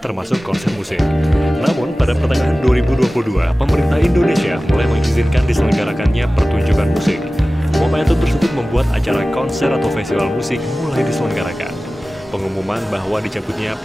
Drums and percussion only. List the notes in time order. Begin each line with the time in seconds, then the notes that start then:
0.33 snare
0.53 snare
0.67 snare
0.99 kick, closed hi-hat
1.32 kick
1.66 snare, closed hi-hat
2.00 kick
2.34 closed hi-hat
2.68 kick
3.02 snare, closed hi-hat
3.69 kick, closed hi-hat
4.02 kick
4.35 snare, closed hi-hat
4.69 kick
5.04 closed hi-hat
5.37 kick, closed hi-hat
5.72 snare, closed hi-hat
6.06 kick
6.39 kick, closed hi-hat
6.72 kick, closed hi-hat
7.05 snare, closed hi-hat
7.39 kick
7.74 closed hi-hat
8.07 kick, closed hi-hat
8.42 snare, closed hi-hat